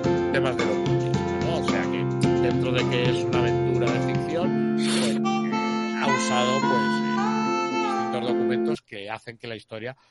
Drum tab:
SH |xx-xxx-xxxxxxx-x|xx-xxx-xxx-xxx-x|----------------|----------------|
SD |----r--r----r---|----r-------r---|----------------|----------------|
BD |o-----o-o-o-----|o-o---o-o-----o-|----------------|----------------|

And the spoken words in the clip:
temas del ocultismo, ¿no? O sea que dentro de que es una aventura de ficción, pues eh, ha usado pues eh, distintos documentos que hacen que la historia